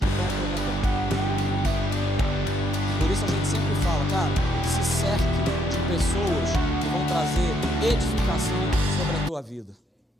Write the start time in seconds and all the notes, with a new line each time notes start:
Already playing: D4
0.00 G1 G2 D3 G3 B3 D4 G4, kick, crash
0.05 G3
0.27 G1 G3 B3 D4 G4, ride, tambourine
0.55 G3 B3 D4 G4, ride, tambourine
0.70 tambourine
0.82 G2 D3 G3 B3 D4 G4 F#5, kick, ride, tambourine
1.09 G1 G2 D3 G3 B3 D4 G4 F#5, snare, ride, tambourine
1.22 G5
1.37 G3 B3 D4 G4, ride, tambourine
1.64 G2 D3 G3 B3 D4 G4 E5, kick, ride, tambourine
1.92 G3 B3 D4 G4 D5, ride, tambourine
2.07 tambourine
2.18 G1 G2 D3 G3 B3 D4 G4, kick, ride
2.46 G1 G3 B3 D4 G4, ride, tambourine
2.73 G3 B3 D4 G4, ride, tambourine
2.88 snare, tambourine
2.99 D3 G3 B3 D4 G4, kick, ride
3.03 G2
3.27 G1 G2 D3 G3 B3 D4 G4, snare, ride, tambourine
3.54 G3 B3 D4 G4, ride, tambourine
3.82 G2 D3 G3 B3 D4 G4, kick, ride, tambourine
4.09 G3 B3 D4 G4, ride, tambourine
4.24 tambourine
4.36 E1 E2 B2 E3 G3 B3 E4 G4 G5, kick, ride
4.63 E1 E3 B3 E4 G4, ride, tambourine
4.90 E3 B3 E4 G4, ride, tambourine
4.95 E5
5.06 tambourine
5.19 E2 B2 E3 G3 B3 E4 G4, kick, ride, tambourine
5.44 E1 E2 B2 E3 B3 E4 G4, snare, ride, tambourine
5.49 D5
5.72 E3 B3 E4 G4, ride, tambourine
5.99 E2 B2 E3 G3 B3 E4 G4, kick, ride, tambourine
6.27 E3 B3 E4 G4 E5, ride
6.54 D2 D3 F#3 A3 D4 F#4 F#5, kick, ride, tambourine
6.81 D2 D3 F#3 A3 D4 F#4, ride, tambourine
6.97 tambourine
7.08 D3 F#3 A3 D4 F#4, ride, tambourine
7.23 snare, tambourine
7.36 D3 F#3 A3 D4 F#4, kick, ride, tambourine
7.51 tambourine
7.63 D2 D3 F#3 A3 D4 F#4, snare, ride
7.78 tambourine
7.90 C2 D3 F#3 A3 D4 F#4, kick, ride, tambourine
8.04 tambourine
8.17 B1 D3 F#3 A3 D4 F#4, kick, ride, tambourine
8.32 tambourine
8.44 A1 D3 F#3 A3 D4 F#4, ride, tambourine
8.71 G1 G2 D3 G3 B3 D4, kick, crash
9.00 G1 G2 D3 G3 B3 D4, tambourine
9.14 snare